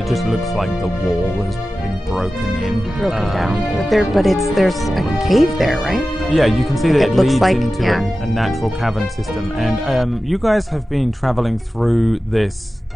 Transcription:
<<
  \new Staff \with { instrumentName = "Violin section" } { \time 6/8 \key ees \major \tempo 4. = 72 d''4. d''8 c''8 d''8 | ees''4. ees''4. | d''4. d''4. | ees''4. ees''4. |
d''4. d''8 f''8 g''8 | g''8 ees''8 g''8 ees''8 g''8 ees''8 | }
  \new Staff \with { instrumentName = "Violin section" } { \time 6/8 \key ees \major <d'' f''>8 <d'' f''>8 <d'' f''>8 <d'' f''>8 <d'' f''>8 <d'' f''>8 | g'8 bes'8 c''8 bes'8 ees'4 | f'4 g'8 aes'8 bes'8 bes'8 | g'8 bes'8 d''8 c''4 g'8 |
bes'2~ bes'8 r8 | g'8 bes'8 c''8 bes'8 ees'4 | }
  \new Staff \with { instrumentName = "Viola section" } { \time 6/8 \key ees \major <f' bes'>8 <f' bes'>8 <f' bes'>8 <f' bes'>8 <f' bes'>8 <f' bes'>8 | bes2. | d'2. | ees'4. ees'4. |
d'2~ d'16 r8. | r4. ees'4. | }
  \new Staff \with { instrumentName = "Cello section" } { \clef bass \time 6/8 \key ees \major f2~ f8 r8 | ees,8 aes,8 c8 ees8 d8 c8 | bes,8 d8 ees8 f8 ees8 d8 | ees8 d8 bes,8 c8 d8 c8 |
bes,8 aes,8 g,8 f,8 g,8 aes,8 | ees4. ees4. | }
  \new Staff \with { instrumentName = "Double bass section" } { \clef bass \time 6/8 \key ees \major bes,,8 bes,,8 bes,,8 bes,,8 bes,,8 bes,,8 | ees,8 aes,,8 c,8 ees,8 d,8 c,8 | bes,,8 d,8 ees,8 f,8 ees,8 d,8 | ees,8 d,8 bes,,8 c,8 d,8 c,8 |
bes,,8 aes,,8 g,,8 f,,8 g,,8 aes,,8 | ees,4. ees,4. | }
>>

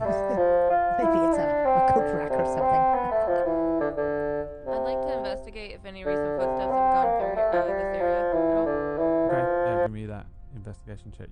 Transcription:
\new Staff \with { instrumentName = "Bassoon" } { \clef bass \time 3/4 \key c \major \tempo 4 = 92 g8 f8 f'8 e'8 d'8 c'8 | d8 c8 c'8 b16 a16 f16 e8 d16 | d8. r16 c4 r4 | \key f \major d8 c8 c'8 bes16 g16 a16 f16 g8 |
f8 e8 d8 e8 f4 | }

